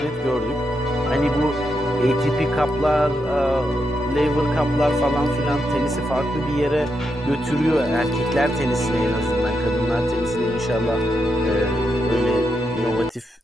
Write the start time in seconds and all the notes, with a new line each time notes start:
Already playing: B1 B2 D4 A4 B4 D5 F#5 B5
1.06 E5 E6
1.50 G4
3.26 B1 B2 D4 F#4 B4 D5 B5
4.16 D4 A4 A5
5.93 B5
6.79 B1 B2 B3 E4 A4 B4 A5 E6
7.67 E4 B5
8.57 B4
10.34 B1 B2 B3 E4 A4 B4 A5
10.43 D#6
11.66 G4
12.10 F#4
12.55 E4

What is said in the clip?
net gördük. Hani bu ATP Cup'lar, e, Lever Cup'lar falan filan tenisi farklı bir yere götürüyor. Erkekler tenisine en azından. Kadınlar tenisi de inşallah e, öyle inovatif